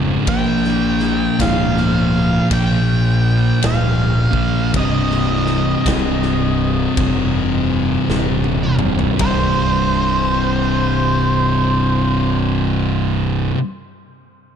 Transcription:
Already playing: F1 C#2 G#2 C#3 A#5
0.27 A#1 A#2 F3 A#3 G5, kick, ride bell
0.64 snare
1.00 snare
1.39 C#1 F5, kick, snare, ride bell
1.77 snare
2.51 A#1 G5, kick, ride bell
3.63 C#1 F5, snare, ride bell
4.33 A#1 A#2 F3 A#3, kick
4.74 C1 C2 G2 C3 D#5, kick, ride bell
5.11 snare
5.46 snare
5.86 C1, kick, snare, ride bell
6.23 snare
6.97 F1, kick, ride bell
8.08 D#1, snare
8.44 high tom
8.78 C2 G2 C3, mid tom
8.99 floor tom
9.18 C1 C2 G2 C5, kick, floor tom, ride bell
9.22 C3

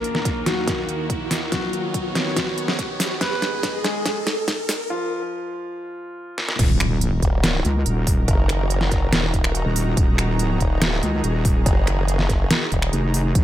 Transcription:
Already playing: D#2 D#3 A#3 F#4 A#4, riser
0.04 closed hi-hat
0.15 snare
0.25 kick, closed hi-hat
0.46 F#3 F#4, snare, closed hi-hat
0.68 kick, snare, closed hi-hat
0.89 closed hi-hat
1.10 kick, closed hi-hat
1.31 snare, open hi-hat
1.52 D#2 F#3 B3 F#4 C#5, kick, snare, closed hi-hat
1.73 closed hi-hat
1.94 kick, closed hi-hat
2.15 snare, closed hi-hat
2.37 kick, snare, closed hi-hat
2.58 closed hi-hat
2.68 snare
2.79 kick, closed hi-hat
3.00 snare, open hi-hat
3.21 G#2 B3 G#4 B4 D#5, kick, snare, closed hi-hat
3.42 snare, closed hi-hat
3.63 kick, snare, closed hi-hat
3.84 G#3 G#4, snare, closed hi-hat
4.06 kick, snare, closed hi-hat
4.27 snare, closed hi-hat
4.48 kick, snare, closed hi-hat
4.69 snare, open hi-hat
4.90 F3 F4
6.38 snare
6.49 snare
6.59 D#1 D#3 D#4 F#4 A#4 A#5, kick, closed hi-hat, crash, impact
6.80 finger snap, closed hi-hat
7.01 closed hi-hat
7.22 D#1, kick, closed hi-hat
7.44 finger snap, snare, closed hi-hat
7.65 C#2, closed hi-hat
7.86 D#1, closed hi-hat
8.07 kick, open hi-hat
8.28 F#1, kick, closed hi-hat
8.49 finger snap, closed hi-hat
8.70 closed hi-hat
8.81 snare
8.91 kick, closed hi-hat
9.13 D#1, snare, closed hi-hat
9.34 kick, closed hi-hat
9.44 D#1, finger snap
9.55 closed hi-hat
9.65 D#1
9.76 open hi-hat
9.97 D#1 G#4, kick, closed hi-hat
10.18 finger snap, closed hi-hat
10.39 D1, closed hi-hat
10.60 D#1, kick, closed hi-hat
10.82 finger snap, snare, closed hi-hat
11.03 C#2, closed hi-hat
11.24 D#1, closed hi-hat
11.45 kick, open hi-hat
11.66 F#1, kick, closed hi-hat
11.87 finger snap, closed hi-hat
12.08 closed hi-hat
12.19 snare
12.29 kick, closed hi-hat
12.51 snare, closed hi-hat
12.72 D#1, kick, closed hi-hat
12.82 finger snap
12.93 F1, closed hi-hat
13.14 open hi-hat
13.35 A#1 C#4 F4 A#4, kick, closed hi-hat

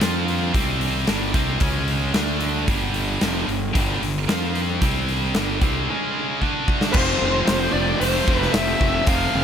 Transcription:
0.00 F2 F3 C4 F4, snare, open hi-hat
0.28 open hi-hat
0.54 C2 C3 G3 C4, kick, open hi-hat
0.81 open hi-hat
1.06 G1 G2 D3 G3, snare, open hi-hat
1.34 C2 C3 G3 C4, kick, open hi-hat
1.60 C#2 C#3 G#3 C#4, kick, open hi-hat
1.88 open hi-hat
2.14 D2 D3 A3 D4, snare, open hi-hat
2.41 open hi-hat
2.68 G1 G2 D3 G3, kick, open hi-hat
2.94 open hi-hat
3.21 F1 F2 C3 F3, snare, open hi-hat
3.48 G1 G2 D3, open hi-hat
3.75 G1 G2 D3 G3, kick, open hi-hat
4.02 G1 G2 D3, open hi-hat
4.28 F2 F3 C4 F4, snare, open hi-hat
4.55 open hi-hat
4.82 C2 C3 G3 C4, kick, open hi-hat
5.08 open hi-hat
5.35 G1 G2 D3 G3, snare, open hi-hat
5.61 C2 C3 G3 C4, kick, open hi-hat
5.90 C#3 G#3 C#4
6.42 D3 A3 D4, kick
6.68 kick
6.81 snare
6.91 F1 F2 C3 F3 C4 G4 C5, kick, crash
6.95 F2 C3 F3 A3 C4
7.22 F1
7.47 F1, snare, open hi-hat
7.73 F1 D5
7.99 F1 F2 C3 F3 A3 C4 C5, open hi-hat
8.28 F1 F2 C3 F3, kick
8.37 B4
8.42 snare
8.53 F1 F2 C3 F3 E5, snare, open hi-hat
8.81 F1, kick
9.05 F1 F2 C3 F3 A3 C4 A4 F5, kick, open hi-hat
9.10 C3 F3
9.35 F1

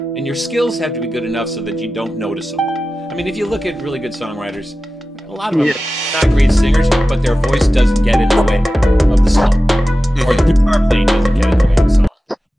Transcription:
Already playing: E4 B4 E5
0.33 closed hi-hat
0.67 D5, closed hi-hat
0.85 closed hi-hat
1.02 closed hi-hat
1.37 closed hi-hat
1.72 closed hi-hat
2.06 closed hi-hat
2.24 closed hi-hat
2.41 closed hi-hat
2.59 G5
2.68 G5
2.76 closed hi-hat
3.10 closed hi-hat
3.45 closed hi-hat
3.62 closed hi-hat
3.80 closed hi-hat
4.14 closed hi-hat
4.49 closed hi-hat
4.84 closed hi-hat
5.01 closed hi-hat
5.19 closed hi-hat
5.36 closed hi-hat
5.53 closed hi-hat, reverse cymbal
5.70 closed hi-hat
5.88 closed hi-hat
6.05 closed hi-hat
6.22 E1 E4, kick, closed hi-hat, sub drop
6.40 closed hi-hat
6.49 kick
6.57 E4, closed hi-hat
6.74 B4, cross-stick, closed hi-hat
6.92 F1, snare, closed hi-hat
7.01 cross-stick
7.09 closed hi-hat
7.26 D4, closed hi-hat
7.44 G1, cross-stick, closed hi-hat
7.49 closed hi-hat
7.53 cross-stick, closed hi-hat
7.57 E1, kick, closed hi-hat
7.61 closed hi-hat
7.78 B4, closed hi-hat
7.96 closed hi-hat
8.13 E1 G5, cross-stick, closed hi-hat
8.23 G5
8.30 E4, snare, closed hi-hat
8.48 cross-stick, closed hi-hat
8.65 E4, cross-stick, closed hi-hat
8.75 kick
8.82 B1 B4, cross-stick, closed hi-hat
9.00 E1, kick, closed hi-hat
9.17 closed hi-hat
9.27 kick
9.34 D4, closed hi-hat
9.52 cross-stick, closed hi-hat
9.69 F1, snare, closed hi-hat
9.79 cross-stick
9.86 B4, closed hi-hat
10.04 closed hi-hat
10.21 G1, cross-stick, closed hi-hat
10.31 cross-stick
10.38 E1 E4, kick, closed hi-hat
10.56 closed hi-hat
10.73 E4, closed hi-hat
10.91 E1 B4, cross-stick, closed hi-hat
11.08 snare, closed hi-hat
11.25 cross-stick, closed hi-hat
11.35 B1
11.43 E4, cross-stick, closed hi-hat
11.52 kick
11.60 D1, cross-stick, closed hi-hat
11.77 E1 E4, kick, closed hi-hat
11.95 closed hi-hat
12.04 kick

